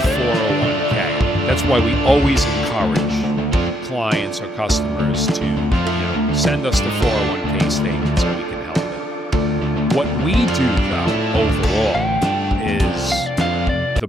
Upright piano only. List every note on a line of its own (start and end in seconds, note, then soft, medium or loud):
0.04 0.51 F4 medium
0.04 0.51 A4 medium
0.04 0.52 D5 medium
0.62 1.09 F4 medium
0.62 1.10 A4 medium
0.62 1.10 D5 medium
1.19 1.67 F4 medium
1.19 1.67 A4 medium
1.19 1.68 D5 loud
1.78 2.25 F4 medium
1.78 2.25 A4 medium
1.78 2.26 D5 loud
2.36 2.83 F4 loud
2.36 2.83 A4 loud
2.36 2.84 D5 loud
2.95 3.42 F4 medium
2.95 3.42 A4 medium
2.95 3.42 D5 loud
3.52 3.99 F4 medium
3.52 3.99 A4 medium
3.52 4.00 D5 medium
4.10 4.57 F4 medium
4.10 4.58 A4 medium
4.10 4.58 D5 medium
4.69 5.15 F4 loud
4.69 5.16 A4 loud
4.69 5.17 D5 loud
5.28 5.74 F4 medium
5.28 5.74 A4 medium
5.28 5.75 D5 loud
5.85 6.31 F4 medium
5.85 6.32 A4 medium
5.85 6.33 E5 loud
6.44 6.90 F4 medium
6.44 6.90 A4 medium
6.44 6.91 D5 loud
7.00 7.47 F4 loud
7.00 7.48 A4 loud
7.00 7.48 D5 loud
7.59 8.06 F4 medium
7.59 8.06 A4 medium
7.59 8.07 D5 loud
8.17 8.64 F4 medium
8.17 8.64 A4 medium
8.17 8.64 D5 loud
8.74 9.21 F4 medium
8.74 9.22 A4 medium
8.74 9.22 D5 loud
9.32 9.79 F4 loud
9.32 9.80 A4 loud
9.32 9.80 D5 loud
9.91 10.38 F4 medium
9.91 10.38 A4 medium
9.91 10.38 D5 loud
10.48 10.95 F4 medium
10.48 10.95 A4 medium
10.48 10.96 D5 loud
11.04 11.52 F4 medium
11.04 11.52 A4 medium
11.04 11.53 D5 medium
11.64 12.11 F4 medium
11.64 12.11 A4 medium
11.64 12.11 D5 medium
12.20 12.68 F4 medium
12.20 12.69 A4 medium
12.20 12.69 D5 medium
12.80 13.27 F4 medium
12.80 13.28 A4 medium
12.80 13.28 D5 medium
13.37 13.84 F4 medium
13.37 13.85 A4 medium
13.37 13.85 D5 medium
13.95 14.00 F4 medium
13.95 14.00 A#4 medium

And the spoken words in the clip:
401k. That's why we always encourage clients or customers to, you know, send us the 401k statement so we can help it. What we do though overall is the